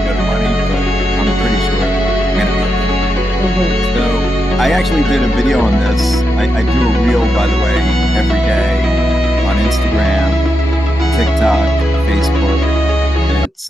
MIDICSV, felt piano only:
0, 0, Header, 1, 2, 480
1, 0, Start_track
1, 0, Tempo, 540541
1, 1123, Time_signature, 4, 2, 24, 8
1, 11947, End_track
2, 0, Start_track
2, 0, Title_t, "Felt piano"
2, 0, Program_c, 0, 0
2, 0, Control_c, 0, 64, 127
2, 0, Note_on_c, 0, 54, 92
2, 0, Note_on_c, 0, 57, 79
2, 0, Note_on_c, 0, 61, 81
2, 0, Note_on_c, 0, 66, 75
2, 163, Note_off_c, 0, 54, 0
2, 163, Note_on_c, 0, 54, 94
2, 277, Note_off_c, 0, 54, 0
2, 283, Note_off_c, 0, 57, 0
2, 283, Note_on_c, 0, 57, 72
2, 352, Note_off_c, 0, 57, 0
2, 407, Note_on_c, 0, 57, 78
2, 474, Note_off_c, 0, 57, 0
2, 645, Note_off_c, 0, 61, 0
2, 645, Note_on_c, 0, 61, 103
2, 755, Note_off_c, 0, 61, 0
2, 769, Note_on_c, 0, 61, 81
2, 880, Note_off_c, 0, 61, 0
2, 891, Note_off_c, 0, 66, 0
2, 891, Note_on_c, 0, 66, 76
2, 1001, Note_off_c, 0, 66, 0
2, 1127, Note_on_c, 0, 54, 98
2, 1239, Note_off_c, 0, 54, 0
2, 1248, Note_on_c, 0, 57, 74
2, 1314, Note_off_c, 0, 57, 0
2, 1371, Note_on_c, 0, 57, 80
2, 1436, Note_off_c, 0, 57, 0
2, 1609, Note_on_c, 0, 61, 106
2, 1716, Note_off_c, 0, 61, 0
2, 1730, Note_on_c, 0, 61, 80
2, 1841, Note_off_c, 0, 61, 0
2, 1848, Note_on_c, 0, 66, 78
2, 1960, Note_off_c, 0, 66, 0
2, 2087, Note_on_c, 0, 54, 102
2, 2199, Note_off_c, 0, 54, 0
2, 2212, Note_on_c, 0, 57, 78
2, 2276, Note_off_c, 0, 57, 0
2, 2328, Note_on_c, 0, 57, 73
2, 2394, Note_off_c, 0, 57, 0
2, 2567, Note_on_c, 0, 61, 101
2, 2673, Note_off_c, 0, 61, 0
2, 2687, Note_on_c, 0, 61, 81
2, 2799, Note_off_c, 0, 61, 0
2, 2806, Note_on_c, 0, 66, 73
2, 2919, Note_off_c, 0, 66, 0
2, 3052, Note_on_c, 0, 54, 97
2, 3162, Note_off_c, 0, 54, 0
2, 3171, Note_on_c, 0, 57, 79
2, 3236, Note_off_c, 0, 57, 0
2, 3288, Note_on_c, 0, 57, 82
2, 3354, Note_off_c, 0, 57, 0
2, 3527, Note_on_c, 0, 61, 109
2, 3635, Note_off_c, 0, 61, 0
2, 3648, Note_on_c, 0, 61, 78
2, 3760, Note_off_c, 0, 61, 0
2, 3769, Note_on_c, 0, 66, 81
2, 3880, Note_off_c, 0, 66, 0
2, 4003, Note_on_c, 0, 54, 97
2, 4117, Note_off_c, 0, 54, 0
2, 4126, Note_on_c, 0, 57, 72
2, 4193, Note_off_c, 0, 57, 0
2, 4243, Note_on_c, 0, 57, 72
2, 4312, Note_off_c, 0, 57, 0
2, 4487, Note_on_c, 0, 57, 105
2, 4599, Note_off_c, 0, 57, 0
2, 4606, Note_on_c, 0, 61, 79
2, 4673, Note_off_c, 0, 61, 0
2, 4729, Note_on_c, 0, 61, 99
2, 4840, Note_off_c, 0, 61, 0
2, 4966, Note_on_c, 0, 52, 97
2, 4975, Control_c, 0, 64, 0
2, 5079, Note_off_c, 0, 52, 0
2, 5086, Note_on_c, 0, 59, 78
2, 5136, Control_c, 0, 64, 127
2, 5153, Note_off_c, 0, 59, 0
2, 5205, Note_on_c, 0, 59, 77
2, 5273, Note_off_c, 0, 59, 0
2, 5323, Note_on_c, 0, 64, 71
2, 5432, Note_off_c, 0, 64, 0
2, 5445, Note_on_c, 0, 64, 102
2, 5558, Note_off_c, 0, 64, 0
2, 5689, Note_on_c, 0, 66, 76
2, 5800, Note_off_c, 0, 66, 0
2, 5926, Note_on_c, 0, 52, 96
2, 6039, Note_off_c, 0, 52, 0
2, 6049, Note_on_c, 0, 59, 75
2, 6115, Note_off_c, 0, 59, 0
2, 6170, Note_on_c, 0, 59, 70
2, 6235, Note_off_c, 0, 59, 0
2, 6289, Note_on_c, 0, 64, 72
2, 6395, Note_off_c, 0, 64, 0
2, 6408, Note_on_c, 0, 64, 105
2, 6520, Note_off_c, 0, 64, 0
2, 6646, Note_on_c, 0, 66, 72
2, 6759, Note_off_c, 0, 66, 0
2, 6888, Note_on_c, 0, 52, 107
2, 7000, Note_off_c, 0, 52, 0
2, 7013, Note_on_c, 0, 59, 76
2, 7077, Note_off_c, 0, 59, 0
2, 7132, Note_on_c, 0, 59, 83
2, 7196, Note_off_c, 0, 59, 0
2, 7250, Note_on_c, 0, 64, 76
2, 7359, Note_off_c, 0, 64, 0
2, 7372, Note_on_c, 0, 64, 103
2, 7482, Note_off_c, 0, 64, 0
2, 7612, Note_on_c, 0, 66, 76
2, 7722, Note_off_c, 0, 66, 0
2, 7851, Note_on_c, 0, 52, 96
2, 7961, Note_off_c, 0, 52, 0
2, 7970, Note_on_c, 0, 59, 78
2, 8035, Note_off_c, 0, 59, 0
2, 8086, Note_on_c, 0, 59, 77
2, 8153, Note_off_c, 0, 59, 0
2, 8210, Note_on_c, 0, 64, 71
2, 8317, Note_off_c, 0, 64, 0
2, 8331, Note_on_c, 0, 64, 95
2, 8441, Note_off_c, 0, 64, 0
2, 8576, Note_on_c, 0, 66, 72
2, 8684, Note_off_c, 0, 66, 0
2, 8811, Note_on_c, 0, 52, 100
2, 8816, Control_c, 0, 64, 0
2, 8921, Note_off_c, 0, 52, 0
2, 8932, Note_on_c, 0, 61, 84
2, 8952, Control_c, 0, 64, 127
2, 8996, Note_off_c, 0, 61, 0
2, 9050, Note_on_c, 0, 61, 83
2, 9115, Note_off_c, 0, 61, 0
2, 9165, Note_on_c, 0, 64, 76
2, 9272, Note_off_c, 0, 64, 0
2, 9285, Note_on_c, 0, 64, 107
2, 9398, Note_off_c, 0, 64, 0
2, 9528, Note_on_c, 0, 68, 78
2, 9640, Note_off_c, 0, 68, 0
2, 9768, Note_on_c, 0, 52, 100
2, 9880, Note_off_c, 0, 52, 0
2, 9886, Note_on_c, 0, 61, 81
2, 9953, Note_off_c, 0, 61, 0
2, 10010, Note_on_c, 0, 61, 73
2, 10075, Note_off_c, 0, 61, 0
2, 10127, Note_on_c, 0, 64, 70
2, 10231, Note_off_c, 0, 64, 0
2, 10245, Note_on_c, 0, 64, 102
2, 10358, Note_off_c, 0, 64, 0
2, 10487, Note_on_c, 0, 68, 77
2, 10599, Note_off_c, 0, 68, 0
2, 10721, Note_on_c, 0, 52, 102
2, 10836, Note_off_c, 0, 52, 0
2, 10844, Note_on_c, 0, 61, 73
2, 10912, Note_off_c, 0, 61, 0
2, 10962, Note_on_c, 0, 61, 82
2, 11031, Note_off_c, 0, 61, 0
2, 11084, Note_on_c, 0, 64, 75
2, 11189, Note_off_c, 0, 64, 0
2, 11203, Note_on_c, 0, 64, 104
2, 11317, Note_off_c, 0, 64, 0
2, 11442, Note_on_c, 0, 68, 82
2, 11557, Note_off_c, 0, 68, 0
2, 11682, Note_on_c, 0, 52, 99
2, 11797, Note_off_c, 0, 52, 0
2, 11805, Note_on_c, 0, 61, 76
2, 11873, Note_off_c, 0, 61, 0
2, 11947, End_track
0, 0, End_of_file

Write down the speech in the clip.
bit of money, but I'm pretty sure we're going to be okay. Mm-hmm. So I actually did a video on this. I, I do a reel, by the way, every day on Instagram, TikTok, Facebook. It's